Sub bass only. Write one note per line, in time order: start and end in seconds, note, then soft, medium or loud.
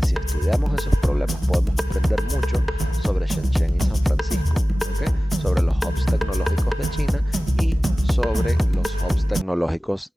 0.00 0.37 C2 medium
0.41 0.51 D#2 medium
0.78 0.99 G1 medium
1.03 1.14 C2 medium
1.42 1.88 C2 medium
1.92 2.19 C2 medium
2.17 2.27 G1 medium
2.29 2.76 C2 medium
2.80 3.00 A#1 loud
3.05 3.16 C2 loud
3.44 3.90 C2 medium
3.94 4.40 C2 medium
4.44 4.54 D#2 medium
4.81 5.02 G1 medium
5.07 5.18 C2 loud
5.45 5.92 C2 medium
5.96 6.29 C2 medium
6.33 6.44 A#1 medium
6.46 6.56 D#2 medium
6.97 7.06 G1 loud
7.08 7.19 C2 loud
7.47 7.93 C2 medium
7.98 8.44 C2 medium
8.48 8.57 D#2 loud
8.85 9.05 G1 medium
9.10 9.21 C2 loud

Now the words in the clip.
si estudiamos esos problemas, podemos aprender mucho sobre Shenzhen y San Francisco, ¿okay? sobre los hubs tecnológicos de China y sobre los hubs tecnológicos